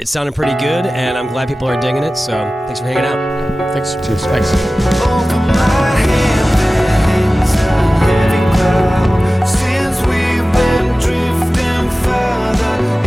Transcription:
0.42 1.33 B2 soft
0.42 0.89 F#4 medium
0.42 0.88 G#4 medium
0.42 0.88 E5 medium
1.05 1.52 F#4 medium
1.05 1.52 G#4 medium
1.05 1.52 F#5 medium
1.68 2.15 F#4 medium
1.68 2.15 G#4 medium
1.68 2.15 D5 medium
2.32 2.78 F#4 medium
2.32 2.78 G#4 medium
2.32 2.78 E5 medium
2.95 3.86 C#3 medium
2.95 3.42 F#4 medium
2.95 3.42 A4 medium
2.95 3.41 C#5 medium
3.59 4.05 F#4 medium
3.59 4.05 A4 medium
3.59 4.05 C#5 medium
4.23 4.68 F#4 medium
4.23 4.68 A4 medium
4.23 4.29 C5 medium
4.29 4.72 C#5 medium
4.85 5.31 F#4 medium
4.85 5.32 A4 medium
4.85 5.32 C#5 medium
5.49 5.74 G#1 medium
5.49 6.40 G#2 medium
5.49 6.39 G#3 medium
5.49 5.95 E4 medium
5.49 5.95 B4 medium
5.49 5.95 C#5 medium
5.96 6.09 G#1 medium
6.12 6.38 G#1 medium
6.12 6.58 E4 medium
6.12 6.58 B4 medium
6.12 6.58 E5 medium
6.42 6.69 G#1 medium
6.75 7.01 G#1 medium
6.75 7.21 E4 medium
6.75 7.21 B4 medium
6.75 7.21 E5 medium
7.06 7.32 G#2 medium
7.38 7.64 G#1 medium
7.54 7.69 E5 soft
7.70 7.96 G#1 medium
7.70 7.85 G#5 medium
7.86 8.16 B5 soft
8.01 8.27 A1 medium
8.01 8.92 A2 medium
8.01 8.92 E3 medium
8.01 8.47 G#4 medium
8.01 8.48 A4 medium
8.01 8.08 B4 medium
8.08 8.51 C#5 medium
8.48 8.61 A1 medium
8.64 8.90 A1 medium
8.64 9.11 G#4 medium
8.64 9.11 A4 medium
8.64 9.11 C#5 medium
8.95 9.22 A1 medium
10.54 10.77 E1 medium
10.54 10.77 B2 medium
10.54 10.77 E4 medium
10.54 10.77 F#4 medium
10.54 10.77 G#4 medium
10.54 10.77 B4 medium

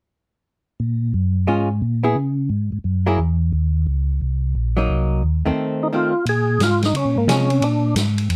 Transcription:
0.80 1.13 A#2 medium
1.14 1.47 F#2 medium
1.47 1.81 G#2 medium
1.47 1.68 G#3 medium
1.47 1.68 C#4 soft
1.47 1.68 F4 soft
1.82 2.15 A#2 medium
2.04 2.15 B3 soft
2.04 2.15 E4 soft
2.04 2.16 G#4 medium
2.15 2.49 C#3 medium
2.49 2.70 G#2 medium
2.72 2.79 G#2 soft
2.84 3.18 F#2 medium
3.06 3.18 F#3 soft
3.06 3.18 A#3 medium
3.06 3.18 E4 medium
3.06 3.18 G#4 medium
3.18 3.52 E2 medium
3.52 3.86 D#2 medium
3.87 4.20 C#2 medium
4.21 4.55 C2 medium
4.55 4.88 A#1 medium
4.77 5.21 F#3 medium
4.77 5.22 A#3 soft
4.77 5.22 D#4 medium
4.89 5.23 C2 medium
5.23 5.44 D#2 medium
5.45 5.52 D#2 soft
5.45 5.90 D#3 soft
5.45 5.90 A3 medium
5.45 5.90 C4 medium
5.83 5.88 D#4 medium
5.93 6.12 D#3 medium
5.93 6.12 A3 soft
5.93 6.13 C4 medium
5.93 6.25 F4 medium
6.25 6.59 A#2 medium
6.25 6.63 G#4 medium
6.25 ride soft
6.60 6.93 G#2 medium
6.60 6.82 F4 medium
6.60 snare medium
6.60 hi-hat pedal soft
6.60 ride medium
6.82 6.95 D#4 medium
6.82 snare soft
6.82 ride soft
6.93 7.05 C#3 medium
6.93 7.18 C#4 medium
6.93 ride medium
7.05 7.17 A#2 soft
7.16 7.27 G#2 medium
7.16 7.29 A#3 medium
7.27 7.61 C3 medium
7.27 7.48 F3 soft
7.27 7.48 G#3 soft
7.27 7.48 C#4 medium
7.27 7.64 C#4 medium
7.27 snare medium
7.27 hi-hat pedal medium
7.27 ride medium
7.50 ride soft
7.61 7.95 A#2 medium
7.61 7.95 D4 medium
7.61 ride medium
7.96 8.29 G#2 medium
7.96 snare medium
7.96 hi-hat pedal soft
7.96 ride medium
8.18 ride soft
8.29 8.35 F2 medium
8.29 ride medium

